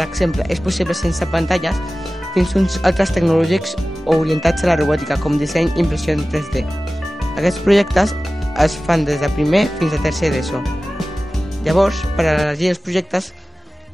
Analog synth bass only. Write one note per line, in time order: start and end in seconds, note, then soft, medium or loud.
0.00 0.17 G1 medium
0.34 0.86 D2 medium
1.03 1.55 D2 medium
1.71 2.23 A1 medium
2.40 2.92 C2 medium
3.09 3.61 G2 medium
3.78 4.30 G1 medium
4.46 4.98 D2 medium
5.15 5.67 G1 medium
5.84 6.36 D2 medium
6.52 7.05 D2 medium
7.22 7.74 A1 medium
7.90 8.42 D2 medium
8.59 9.11 A1 medium
9.28 9.80 G1 medium
9.97 10.49 D2 medium
10.66 11.18 G1 loud
11.34 11.64 B1 medium
11.70 11.99 C2 medium
12.03 12.44 D2 loud